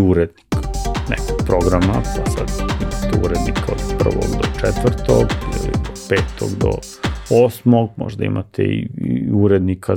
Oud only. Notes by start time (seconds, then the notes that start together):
0.52 D4
0.63 G3
0.74 G3
0.85 A#3
0.96 G3
1.06 G3
1.17 G3
1.28 A#3
1.39 G3
1.50 G3
1.61 D4
1.72 G3
1.83 G3
1.93 C4
2.04 G3
2.15 G3
2.26 F4
2.37 G3
2.48 G3
2.59 D4
2.69 G3
2.80 G3
2.91 G3
3.02 D4
3.13 G3
3.24 G3
3.35 F4
3.46 G3
3.56 G3
3.67 D4
3.78 G3
3.89 G3
4.00 D4
4.11 G3
4.22 G3
4.33 A#3
4.54 G3
4.65 G3
4.76 A#3
4.87 G3
4.98 G3
5.09 D4
5.20 G3
5.41 C4
5.52 G3
5.63 G3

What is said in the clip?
urednik nekog programa, pa sad imate urednika od prvog do četvrtog ili od petog do osmog, možda imate i urednika